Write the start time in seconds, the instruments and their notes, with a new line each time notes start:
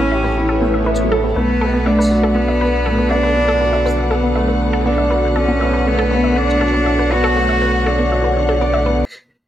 Already playing: analog synth bass A1, grand piano A3 C#4 E4 G4, cello C#4, string section E4 A4 C#5
0.12 grand piano G4, synth arpeggio sound E5
0.24 synth arpeggio sound B4
0.36 grand piano E4, swell
0.49 synth arpeggio sound A4
0.61 grand piano A3, synth arpeggio sound B3
0.74 synth arpeggio sound E5
0.86 synth arpeggio sound B4, grand piano E5
1.11 grand piano A4, synth arpeggio sound A4
1.24 synth arpeggio sound B3
1.36 analog synth bass B1, string section D3 A4 B4 F#5, grand piano A3, cello B3, synth arpeggio sound B4
1.61 grand piano B3, synth arpeggio sound A4
1.74 synth arpeggio sound B3
1.85 cello A3, grand piano D4, synth arpeggio sound E5
1.99 synth arpeggio sound B4
2.11 grand piano F#4
2.23 synth arpeggio sound A4
2.34 cello B3, synth arpeggio sound B3, grand piano D4
2.48 synth arpeggio sound E5
2.61 grand piano B3, synth arpeggio sound B4
2.86 grand piano A3, synth arpeggio sound A4
2.98 synth arpeggio sound B3
3.10 grand piano B3, cello D4, synth arpeggio sound E5
3.23 synth arpeggio sound B4
3.36 grand piano D4
3.48 synth arpeggio sound A4
3.61 synth arpeggio sound B3, grand piano F#4
3.73 synth arpeggio sound E5
3.86 grand piano D4, synth arpeggio sound B4
4.11 grand piano B3, synth arpeggio sound A4
4.23 synth arpeggio sound B3
4.35 grand piano A3, synth arpeggio sound E5
4.48 synth arpeggio sound B4
4.62 grand piano B3
4.73 synth arpeggio sound A4
4.86 synth arpeggio sound B3, grand piano D4
4.98 synth arpeggio sound E5
5.11 grand piano F#4, synth arpeggio sound B4
5.36 cello C#4, grand piano D4, synth arpeggio sound A4, string section C#5
5.48 synth arpeggio sound B3
5.61 grand piano B3, synth arpeggio sound E5
5.73 synth arpeggio sound B4
5.86 grand piano A3, cello B3
5.99 synth arpeggio sound A4
6.11 synth arpeggio sound B3, grand piano B3
6.24 synth arpeggio sound E5
6.36 grand piano D4, cello D4, synth arpeggio sound B4
6.61 grand piano F#4, synth arpeggio sound A4
6.74 synth arpeggio sound B3
6.86 grand piano D4, synth arpeggio sound E5
6.99 synth arpeggio sound B4
7.12 grand piano B3, cello F#4
7.24 synth arpeggio sound A4
7.36 grand piano A3, synth arpeggio sound B3
7.49 synth arpeggio sound E5
7.62 grand piano B3, synth arpeggio sound B4
7.86 grand piano D4, synth arpeggio sound A4
7.99 synth arpeggio sound B3
8.12 grand piano F#4, synth arpeggio sound E5
8.24 synth arpeggio sound B4
8.36 grand piano D4
8.49 synth arpeggio sound A4
8.61 synth arpeggio sound B3, grand piano D5
8.74 synth arpeggio sound E5
8.86 grand piano B3, synth arpeggio sound B4